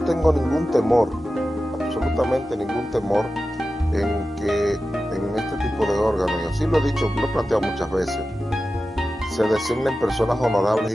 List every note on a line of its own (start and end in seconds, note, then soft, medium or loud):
0.00 0.19 D#2 loud
0.00 0.21 C4 medium
0.00 0.21 D#4 medium
0.00 0.21 F4 medium
0.22 0.86 D#2 medium
0.35 0.41 C4 medium
0.35 0.41 D#4 medium
0.35 0.41 G4 medium
0.45 0.59 C4 medium
0.45 0.59 D#4 medium
0.45 0.59 A#4 medium
0.68 0.75 C4 medium
0.68 0.75 D#4 medium
0.68 0.75 F4 medium
0.80 1.06 C4 medium
0.80 1.06 D#4 medium
0.80 1.06 G#4 medium
0.89 1.11 D#2 medium
1.12 1.97 D#2 medium
1.24 1.30 C4 medium
1.24 1.31 D#4 medium
1.24 1.31 G#4 medium
1.35 1.49 C4 medium
1.35 1.49 D#4 medium
1.35 1.49 G#4 medium
1.35 1.82 C5 medium
1.57 1.71 C4 medium
1.57 1.71 D#4 medium
1.57 1.71 G#4 medium
1.80 2.00 C4 medium
1.80 2.00 D#4 medium
1.80 2.00 G4 medium
1.80 2.03 D#5 medium
2.01 2.87 D#2 medium
2.01 2.25 F5 medium
2.13 2.20 A#3 medium
2.13 2.20 D#4 medium
2.13 2.20 G4 medium
2.24 2.44 A#3 medium
2.24 2.44 D#4 medium
2.24 2.44 F4 medium
2.24 2.65 G5 medium
2.59 2.65 A#3 medium
2.59 2.65 D#4 medium
2.59 2.65 G4 medium
2.69 2.89 A#3 medium
2.69 2.89 D#4 medium
2.69 2.89 A#4 medium
2.69 3.10 G5 medium
2.91 3.77 A#1 medium
3.03 3.09 A#3 medium
3.03 3.09 D#4 medium
3.03 3.10 G4 medium
3.14 3.28 A#3 medium
3.14 3.28 D#4 medium
3.14 3.28 A#4 medium
3.14 3.37 G5 medium
3.36 3.50 A#3 medium
3.36 3.50 D#4 medium
3.36 3.50 A#4 medium
3.36 3.46 A#5 medium
3.58 3.79 A#3 medium
3.58 3.79 D#4 medium
3.58 3.79 G4 medium
3.58 4.05 G5 medium
3.80 4.66 D#2 loud
3.93 3.99 A#3 medium
3.93 3.99 D#4 medium
3.93 3.99 G4 medium
4.02 4.23 A#3 medium
4.02 4.23 D#4 medium
4.02 4.23 G4 medium
4.02 4.49 F5 medium
4.37 4.44 A#3 medium
4.37 4.44 D#4 soft
4.37 4.44 G4 medium
4.47 4.67 A#3 medium
4.47 4.68 D#4 medium
4.47 4.68 G4 medium
4.47 4.90 D#5 medium
4.70 5.55 A#1 medium
4.82 4.88 A#3 medium
4.82 4.88 D#4 medium
4.82 4.88 G4 medium
4.93 5.07 A#3 medium
4.93 5.07 D#4 medium
4.93 5.07 F4 medium
4.93 5.39 D#5 medium
5.16 5.29 A#3 medium
5.16 5.30 D#4 medium
5.16 5.29 A#4 medium
5.37 5.57 A#3 medium
5.37 5.58 D#4 medium
5.37 5.58 G4 medium
5.37 5.61 G5 medium
5.58 6.45 C#2 medium
5.58 5.70 G#5 medium
5.72 5.78 C#4 medium
5.72 5.78 F4 medium
5.72 5.78 G#4 medium
5.82 6.02 C#4 medium
5.82 6.02 F4 medium
5.82 6.02 G#4 medium
5.82 6.26 A#5 medium
6.16 6.22 C#4 medium
6.16 6.23 F4 medium
6.16 6.23 G#4 medium
6.25 6.46 C#4 medium
6.25 6.46 F4 medium
6.25 6.47 G#4 medium
6.25 6.69 A#5 medium
6.49 7.35 G#1 loud
6.60 6.67 C#4 medium
6.60 6.67 F4 medium
6.60 6.67 G#4 medium
6.70 6.85 C#4 medium
6.70 6.85 F4 medium
6.70 6.85 G#4 medium
6.70 6.96 A#5 medium
6.94 7.08 C#4 medium
6.94 7.08 F4 medium
6.94 7.08 G#4 medium
6.94 7.16 C#6 medium
7.16 7.36 C#4 medium
7.16 7.36 F4 medium
7.16 7.37 G#4 medium
7.16 7.59 A#5 loud
7.39 8.25 C#2 medium
7.50 7.57 C#4 medium
7.50 7.57 F4 medium
7.50 7.57 G#4 medium
7.61 7.82 C#4 medium
7.61 7.82 F4 medium
7.61 7.82 G4 medium
7.61 8.08 G5 medium
7.96 8.02 C#4 medium
7.96 8.02 F4 soft
7.96 8.02 G4 medium
8.06 8.27 C#4 medium
8.06 8.27 F4 medium
8.06 8.27 G4 medium
8.06 8.53 F5 medium
8.29 8.50 G#1 medium
8.40 8.47 C#4 medium
8.40 8.47 F4 medium
8.40 8.47 G#4 medium
8.51 8.72 G2 medium
8.51 8.65 C#4 medium
8.51 8.65 F4 medium
8.51 8.65 A#4 medium
8.51 8.94 G#5 medium
8.74 8.94 F2 medium
8.74 8.88 C#4 medium
8.74 8.88 F4 medium
8.74 8.88 A#4 medium
8.96 9.16 D#2 medium
8.96 9.17 C#4 medium
8.96 9.17 F4 medium
8.96 9.17 G4 medium
8.96 9.20 A#5 medium
9.19 10.05 D#2 medium
9.19 9.41 C6 medium
9.31 9.37 A#3 medium
9.31 9.37 D#4 medium
9.31 9.37 G4 medium
9.40 9.61 A#3 medium
9.40 9.61 D#4 medium
9.40 9.61 G4 medium
9.40 9.54 A#5 medium
9.56 9.60 C#6 medium
9.65 9.88 C6 medium
9.76 9.82 A#3 medium
9.76 9.82 D#4 medium
9.76 9.82 A#4 medium
9.86 10.06 A#3 medium
9.86 10.06 D#4 soft
9.86 10.07 G4 medium
9.86 10.10 A#5 medium
10.08 10.88 A#1 medium
10.08 10.41 G5 medium
10.22 10.27 A#3 medium
10.22 10.27 D#4 medium
10.22 10.27 G4 medium
10.32 10.46 A#3 medium
10.32 10.46 D#4 medium
10.32 10.46 G4 medium
10.44 10.77 F5 medium
10.54 10.67 A#3 medium
10.54 10.68 D#4 medium
10.54 10.68 G4 medium
10.77 10.88 A#3 medium
10.77 10.88 D#4 medium
10.77 10.88 G4 medium
10.77 10.88 D#5 medium